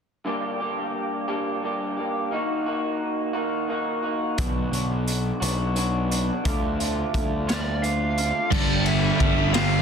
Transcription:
0.25 G2 D3 G3 A#3 D4 G4
0.60 G3 A#3 D4 G4
1.28 G2 D3 G3 A#3 D4 G4
1.62 G3 A#3 D4 G4
1.97 G3 A#3 D4 G4
2.31 D#3 A#3 D#4 F#4
2.66 A#3 D#4 F#4
3.33 D#3 A#3 D#4 F#4
3.68 D#3 A#3 D#4 F#4
4.03 A#3 D#4 F#4
4.38 B1 B2 F#4, kick, closed hi-hat
4.72 B1 B3 D4 F#4, closed hi-hat
5.08 closed hi-hat
5.40 B1 B2 F#3 B3 D4 F#4, closed hi-hat
5.75 F#3 B3 D4 F#4, closed hi-hat
6.09 B3 D4 F#4, closed hi-hat
6.44 D2 D3 A3 D4 F4, kick, closed hi-hat
6.79 A3 D4 F4, closed hi-hat
7.14 D2, kick, closed hi-hat
7.47 D3 A3 D4 F4 D5, snare, closed hi-hat
7.82 D3 A3 D4 F4 F5, closed hi-hat
8.17 A3 D4 F4, closed hi-hat
8.50 G1 G2 D3 G3 D4 A#4 D5 G5, kick, crash
8.86 E5, ride
9.19 G1 G2 D3 G3, kick, ride
9.54 G2 D3 G3 F5, snare, ride

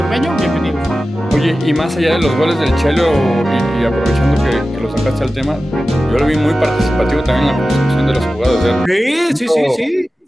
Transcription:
Already playing: F2 D#3 A#3 C#4 F4 G4 A#4 C5 C#5 G5
0.23 G3 A#3 D#4, ride
0.28 C#4 G4 A#4 D#5
0.38 D#2 C#3 D#3 F3 G3 A#3 C4 C#4 F4 G4 C5, snare, hi-hat pedal, ride
0.71 A#3 C#4 F4 G4 A#4 F5
0.84 G#2 F#3 C4 D#4 F4, ride
0.88 C4 F#4 A#4 D#5
1.12 F#3 C4 F#4 A#4
1.17 D#3 F#3 A#3 C4 D#4 F#4 C5
1.30 G#2 C3 F#3 C4 F4, snare, hi-hat pedal, ride
1.60 C4 D#4 F4 F#4 A#4, ride
1.76 F2 G#2 F#3 C4 F4, ride
2.09 C3 D#3 G#3 F#4 C5 D#5 G#5
2.21 G#2 D#3 F#3 C4 F4, snare, hi-hat pedal, ride
2.26 A#4 D#5 F#5 C6
2.51 F#4 C5, ride
2.55 D#3 F#3 A#3 D#5 A#5
2.66 D#2 D#3 G3 A#3 C#4 F4 G4 C5, ride
2.70 C#3 G3 A#3 G4 C5 C#5 F5 A#5
2.89 G5
2.96 F4 A#4 C#5 G#5, snare, ride
3.01 A#2 C#3 G#3
3.13 G2 D#3 G3 C#4 F4 G4 C5, hi-hat pedal
3.44 C#3 G3 A#3 G4 C#5 F5 A#5
3.58 C2 D#3 C#4 G4 C5, ride
3.88 A#3 C#4 F4 G4 A#4 C#5 G5
4.05 C#2 D#3 C#4 G4 C5, snare, hi-hat pedal, ride
4.22 snare
4.34 G#3 C#4 F4 G#4 A#4 C#5, snare, ride
4.38 G#5
4.49 A#1 A#2 G#3 A#3 C#4 D#4 F4 G4 G#4 C5, ride
4.53 F4 G#4 C5 G5
4.74 D5
4.80 F3 G#3 C#4 D#4 G#4 A#4 D#5
4.96 G#1 A#2 G#3 C#4 F4, snare, hi-hat pedal, ride
5.27 ride
5.41 G1 D#3 C#4 G4, ride
5.46 C5
5.71 G3 A#3 C#4 F4 G4 A#4 C#5
5.88 F1 D#3 G3 A#3 C#4 D#4 F4 G4 A#4 C5 D#5, snare, hi-hat pedal, ride
6.19 A#3 C#4 F4 G4 A#4 F5, ride
6.32 G#1 G#2 F#3 C4 D#4 F4 F#4, ride
6.36 D#4 A#4 C5 F#5
6.64 F#3 C4 F#4 A#4, snare, ride
6.77 A#1 G#2 F#3 C4 F4, snare, hi-hat pedal
7.10 ride
7.24 C2 G#2 D#3 F#3 A#3 C4 F4 C5, ride
7.28 F#4 D#5 A#5
7.54 A#3 C4 D#4 F#4 G#4 A#4 C5
7.58 C5 F#5
7.69 C#2 G#2 F#3 C4 F4, snare, hi-hat pedal, ride
8.14 D#2 G#2 F#3 C4 F4, ride
8.20 D#4 A#4 C5 F5
8.44 A#3 C4 D#4 F4 F#4 A#4 C5, kick, crash
8.50 C4 F#4 A#4 D#5
8.60 F2 G#2 F#3 C4 F4, hi-hat pedal

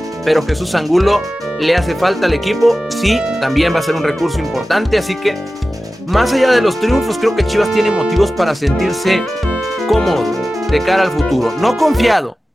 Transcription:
Already playing: A3 E4 A4
0.02 snare
0.11 E2, snare
0.22 snare
0.32 A3 C#4, snare
0.40 snare
0.49 A1, kick
0.59 snare
0.68 A3 C#4, snare
0.76 snare
0.84 snare
0.92 snare
1.00 G1 A#4 C#5, kick
1.12 snare
1.23 snare
1.39 D2 A#4 D5, snare
1.61 G4 A#4, snare
1.78 G1 D4 A4, kick
1.87 snare
1.97 G4 A#4, snare
2.05 snare
2.13 A#3 D4 F4 A4, snare
2.22 snare
2.29 G1 G4 A#4, kick
2.41 snare
2.51 A#3 D4, snare
2.60 snare
2.68 D2 A#4 D5, snare
2.90 A#3 D4, snare
3.06 G1 A#4 E5, kick
3.15 snare
3.25 A#3 D4, snare
3.32 snare
3.40 A#4 D5, snare
3.49 snare
3.57 A1 A4 C#5, kick
3.68 snare
3.79 snare
3.87 snare
3.95 E2 A4 D5, snare
4.17 A#4, snare
4.22 G4
4.34 A1 E4 A4, kick
4.43 snare
4.54 G4 A#4, snare
4.62 snare
4.70 A3 C#4 F4 A4, snare
4.78 snare
4.85 G1 D4 G4, kick
4.97 snare
5.08 snare
5.16 snare
5.25 G1, snare
5.35 snare
5.45 snare
5.54 snare
5.62 A1, kick
5.72 snare
5.83 snare
5.91 snare
5.98 G3 C#4
6.07 snare
6.13 D2 A3 F4 B4, kick
6.25 snare
6.35 F4 A4, snare
6.43 snare
6.51 A1 A3 F4 G#4, snare
6.73 F4 A4, snare
6.81 snare
6.89 D2 A3 F4 A4, kick
7.08 D4 F4, snare
7.17 snare
7.24 A3 E4 F4 G#4, snare
7.40 D2 F4 A4, kick
7.51 snare
7.62 A3 F4, snare
7.71 snare
7.79 A1, snare
8.01 A3 F4
8.08 snare
8.16 D2, kick
8.36 A3 F4, snare
8.45 snare
8.51 snare
8.67 F2 A3 F4 G#4, kick
8.73 F4 A4
8.78 E4 G#4, snare
8.88 F4 A4, snare
8.97 snare
9.05 C2 A3 F4 A4 C5, snare
9.27 B4 D5, snare
9.35 snare
9.43 F2 A3 F4 A4 C5, kick
9.62 snare
9.70 snare
9.78 A3 F4 G#4 B4, snare
9.93 F2 F4 A4, kick
10.05 snare
10.15 A3 D4 F4, snare
10.24 snare
10.31 C2 F4 A4, snare
10.42 snare
10.53 A3 E4 F4 G#4, snare
10.62 snare
10.69 F2 F4 A4, kick
10.79 snare
10.88 A3 F4, snare
10.96 snare
11.03 snare
11.19 D2 A3 F4 B4, kick
11.30 snare
11.40 F4 A4, snare
11.48 snare
11.57 A1 A3 F4 G#4, snare
11.78 A4, snare
11.82 F4
11.86 snare
11.94 D2 A3 F4 B4, kick

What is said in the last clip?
pero Jesús Angulo le hace falta al equipo, sí, también va a ser un recurso importante, así que más allá de los triunfos, creo que Chivas tiene motivos para sentirse cómodo de cara al futuro, no confiado,